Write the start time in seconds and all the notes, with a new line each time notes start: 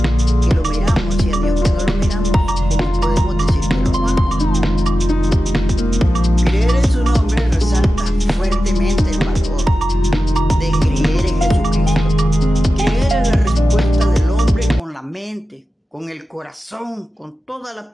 Already playing: A#1 D3 A#3 D4 F4 G#4
0.04 snare
0.19 shaker
0.27 cabasa
0.42 shaker
0.51 D#1 G3 F4, kick
0.65 claves, shaker
0.73 cabasa
0.87 kick, claves, shaker
0.96 snare
1.11 shaker
1.19 kick, cabasa
1.33 claves, shaker
1.43 D4
1.56 shaker
1.61 F4, kick, cabasa
1.79 shaker
1.88 snare
2.02 kick, shaker
2.11 cabasa
2.25 shaker
2.34 F1 D#3 G#3 F4 A#5, kick
2.48 A#5, claves, shaker
2.56 cabasa
2.71 shaker
2.79 F4, snare
2.94 cabasa
3.02 A#5, cabasa, claves
3.16 A#5, kick, shaker
3.39 claves, shaker
3.48 kick, cabasa
3.62 shaker
3.71 C4, snare
3.85 kick, shaker
3.94 C6, cabasa
4.08 shaker
4.17 C6, kick
4.31 claves, shaker
4.40 D#4, cabasa
4.54 shaker
4.63 snare
4.78 cabasa
4.86 cabasa, claves
5.00 shaker
5.09 D#4, cabasa
5.23 shaker
5.29 G4, kick, cabasa
5.46 shaker
5.55 snare
5.69 kick, shaker
5.78 A#3, cabasa
5.93 shaker
6.01 A#1 A#2 F3 D4, kick
6.15 claves, shaker
6.24 cabasa
6.38 shaker
6.47 snare
6.61 cabasa
6.69 cabasa, claves
6.83 kick, shaker
7.06 claves, shaker
7.15 kick, cabasa
7.29 shaker
7.37 snare
7.52 kick, shaker
7.61 G#3, cabasa
7.75 shaker
7.84 D#1 G3 F4, kick
7.98 claves, shaker
8.06 cabasa
8.20 shaker
8.29 snare
8.44 cabasa
8.52 cabasa, claves
8.66 shaker
8.75 cabasa
8.89 shaker
8.98 D#4, kick, cabasa
9.12 shaker
9.18 G4, snare
9.35 kick, shaker
9.44 cabasa
9.58 shaker
9.66 F1 D#3 G#3 A#5, kick
9.81 A#5, claves, shaker
9.90 cabasa
10.04 shaker
10.13 D#4, snare
10.27 cabasa
10.36 A#5, cabasa, claves
10.50 A#5, kick, shaker
10.73 claves, shaker
10.81 C4, kick, cabasa
10.96 shaker
11.00 D#4, snare
11.14 F4
11.19 kick, shaker
11.27 cabasa
11.41 F5, shaker
11.50 G#3 G#4, kick
11.64 claves, shaker
11.73 cabasa
11.86 G#5, shaker
11.96 snare
12.10 cabasa
12.19 cabasa, claves
12.32 shaker
12.41 C4, cabasa
12.56 shaker
12.64 kick, cabasa
12.78 G#5, shaker
12.87 snare
13.01 kick, shaker
13.10 F5, cabasa
13.24 shaker
13.33 A#1 A#2 D4, kick
13.47 claves, shaker
13.56 D4, cabasa
13.70 shaker
13.79 G4, snare
13.93 cabasa
14.01 cabasa, claves
14.16 kick, shaker
14.39 claves, shaker
14.48 kick, cabasa
14.62 shaker
14.70 snare